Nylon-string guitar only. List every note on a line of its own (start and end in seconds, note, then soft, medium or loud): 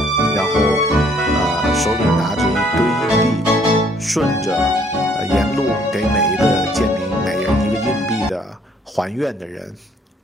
0.18 0.35 D3 medium
0.18 0.35 A3 medium
0.18 0.35 D4 medium
0.18 0.35 F#4 medium
0.54 0.71 D3 medium
0.54 0.71 A3 medium
0.54 0.71 D4 medium
0.54 0.71 F#4 medium
0.89 0.99 D3 medium
0.89 0.99 B3 medium
0.89 0.99 D4 medium
0.89 1.00 F#4 medium
1.26 1.43 D3 medium
1.26 1.44 B3 medium
1.26 1.44 D4 medium
1.26 1.44 F#4 medium
1.63 1.80 D3 medium
1.63 1.80 B3 medium
1.63 1.80 D4 medium
1.63 1.80 F#4 medium
1.99 2.08 B2 medium
1.99 2.08 D3 medium
1.99 2.08 G#3 medium
1.99 2.08 B3 medium
1.99 2.09 E4 medium
2.36 2.53 B2 medium
2.36 2.53 D3 medium
2.36 2.53 G#3 medium
2.36 2.53 B3 medium
2.36 2.53 E4 medium
2.73 2.89 B2 medium
2.73 2.90 D3 medium
2.73 2.90 G#3 medium
2.73 2.90 B3 medium
2.73 2.90 E4 medium
3.09 3.21 E3 medium
3.09 3.21 A3 medium
3.09 3.21 C#4 medium
3.46 3.58 E3 medium
3.46 3.57 A3 medium
3.46 3.58 C#4 medium
3.64 3.76 E3 medium
3.64 3.76 A3 medium
3.64 3.76 C#4 medium
4.20 4.29 F#3 medium
4.20 4.29 G#3 medium
4.20 4.29 C#4 medium
4.20 4.29 F#4 medium
4.57 4.74 F#3 soft
4.57 4.74 G#3 medium
4.57 4.74 C#4 soft
4.57 4.74 F#4 medium
4.92 5.10 F#3 soft
4.92 5.10 G#3 medium
4.92 5.10 C#4 medium
4.92 5.10 F#4 medium
5.29 5.38 C#3 medium
5.29 5.39 F3 medium
5.29 5.39 G#3 medium
5.29 5.39 C#4 medium
5.29 5.39 F4 medium
5.65 5.83 C#3 soft
5.65 5.83 F3 medium
5.65 5.83 G#3 medium
5.65 5.83 C#4 medium
5.65 5.84 F4 medium
6.02 6.19 C#3 medium
6.02 6.19 F3 medium
6.02 6.19 G#3 medium
6.02 6.19 C#4 medium
6.02 6.20 F4 medium
6.38 6.47 C#3 medium
6.38 6.47 F#3 medium
6.38 6.48 A3 medium
6.38 6.48 C#4 medium
6.38 6.48 F#4 medium
6.74 6.91 C#3 medium
6.74 6.92 F#3 medium
6.74 6.92 A3 medium
6.74 6.92 C#4 medium
6.74 6.92 F#4 medium
7.11 7.28 C#3 medium
7.11 7.28 F#3 soft
7.11 7.28 A3 medium
7.11 7.28 C#4 medium
7.11 7.28 F#4 medium
7.48 7.57 C#3 medium
7.48 7.57 F3 medium
7.48 7.57 G#3 medium
7.48 7.57 C#4 medium
7.48 7.57 F4 medium
7.85 8.02 C#3 medium
7.85 8.02 F3 medium
7.85 8.02 G#3 medium
7.85 8.02 C#4 medium
7.85 8.02 F4 medium
8.21 8.29 C#3 medium
8.21 8.29 F3 soft
8.21 8.29 G#3 medium
8.21 8.29 C#4 medium
8.21 8.29 F4 medium